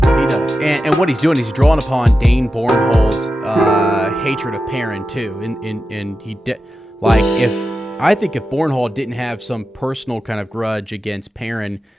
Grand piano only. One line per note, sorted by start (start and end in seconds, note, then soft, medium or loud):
0.02 2.64 C3 medium
0.02 2.65 C4 medium
0.02 2.65 E4 medium
0.07 2.66 A#4 medium
2.68 3.57 C3 medium
2.68 3.57 C4 medium
2.68 3.55 E4 medium
2.68 3.58 A#4 medium
3.55 7.05 F3 medium
3.55 7.06 E4 medium
3.55 7.07 G4 medium
3.60 3.66 G#4 medium
3.67 7.11 A4 medium
7.06 10.56 G3 medium
7.06 10.56 E4 medium
7.12 10.56 A4 medium
7.12 10.56 B4 medium